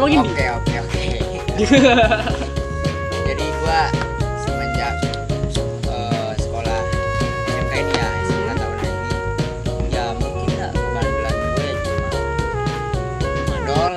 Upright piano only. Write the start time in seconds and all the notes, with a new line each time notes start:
0.12 F#4 A#4 C#5
0.39 F#4 A#4 C#5
0.67 F#4 A#4 C#5
0.94 F#4 A#4 C#5
1.21 F#4 A#4 C#5
1.48 F#4 A#4 D#5
1.75 A#4 F#5
1.89 C#5 A#5
2.03 G#5
2.16 A#4 F#5
2.29 C#3 F4 G#4 C#5
2.56 F4 G#4 C#5
2.83 F4 G#4 C#5
3.10 F4 G#4 A#4
3.38 F4 G#4 D#5
3.65 F4 G#4 C#5
3.94 F4 G#4 C#5
4.21 F4 G#4 D#5
4.47 C#3 F4 G#4 C#5
4.75 F4 G#4 C#5
5.02 F4 G#4 C#5
5.29 F4 G#4 D#5
5.56 F4 G#4 C#5
5.85 F4 G#4 C#5
6.12 F4 G#4 D#5
6.39 F4 G#4 C#5
6.66 F#4 A#4 C#5
6.92 F#4 A#4 C#5
7.21 F#4 A#4 C#5
7.48 F#4 A#4 D#5
7.75 F#4 A#4 D#5
8.02 F#4 A#4 C#5
8.29 F#4 A#4 C#5
8.56 F#4 A#4 C#5
8.82 F#4 A#4 C#5
9.10 F#4 A#4 C#5
9.38 F#4 A#4 D#5
9.66 F#4 A#4 D#5
9.93 F#4 A#4 C#5
10.21 F#4 A#4 C#5
10.47 F#4 A#4 C#5
10.74 F#4 A#4 C#5
11.01 C#3 F4 G#4 C#5
11.29 F4 G#4 C#5
11.57 F4 G#4 C#5
11.85 F4 G#4 C#5
12.11 F4 G#4 C#5
12.39 F4 G#4 B4
12.66 F4 G#4 A#4
12.93 F4 G#4 C#5
13.21 C#3 F4 G#4 B4
13.47 F4 G#4 C#5
13.76 F4 G#4 C#5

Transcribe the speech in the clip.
omongin oke oke oke. Jadi gua semenjak eh, sekolah SMK ini ya SMK Mhm. tahunan ini. Ya mungkin nggak kebandelan gue ya cuma madol